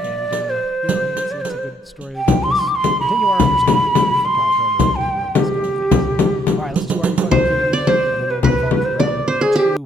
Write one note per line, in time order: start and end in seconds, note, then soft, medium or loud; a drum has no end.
0.00 0.50 D5 medium
0.04 riq soft
0.33 riq soft
0.49 1.32 C5 medium
0.89 riq medium
1.17 riq soft
1.31 1.42 D5 medium
1.40 1.51 C5 medium
1.45 riq soft
1.49 1.59 B4 medium
1.57 1.66 C5 medium
2.01 riq soft
2.15 2.44 G5 medium
2.28 riq medium
2.28 frame drum medium
2.43 2.52 C6 medium
2.51 2.60 D6 medium
2.56 2.68 C6 medium
2.56 riq soft
2.67 2.76 D6 medium
2.75 2.98 C6 loud
2.84 riq soft
2.84 frame drum medium
3.00 4.26 B5 medium
3.40 riq medium
3.40 frame drum medium
3.68 riq soft
3.68 frame drum medium
3.95 riq soft
3.95 frame drum medium
4.25 4.96 C6 loud
4.52 riq soft
4.79 riq medium
4.79 frame drum medium
4.95 5.38 G5 medium
5.35 6.58 G4 medium
5.35 riq soft
5.35 frame drum medium
5.64 riq soft
5.91 riq medium
5.91 frame drum loud
6.19 riq soft
6.19 frame drum medium
6.47 riq soft
6.47 frame drum medium
6.76 riq medium
6.90 riq medium
7.03 riq medium
7.18 riq medium
7.31 7.87 C5 medium
7.31 7.74 C5 medium
7.31 frame drum medium
7.73 7.90 D5 medium
7.73 8.72 D5 medium
7.87 8.50 C5 medium
7.87 8.31 C5 medium
7.87 frame drum medium
8.30 8.43 B4 medium
8.43 8.86 B4 medium
8.43 9.34 B4 medium
8.43 frame drum medium
8.71 frame drum medium
8.85 9.01 C5 medium
8.99 9.29 D5 medium
8.99 9.77 D5 medium
8.99 frame drum medium
9.27 9.43 C5 medium
9.27 9.77 C5 medium
9.41 9.56 G#4 medium
9.41 9.62 G#4 medium
9.55 9.77 G4 medium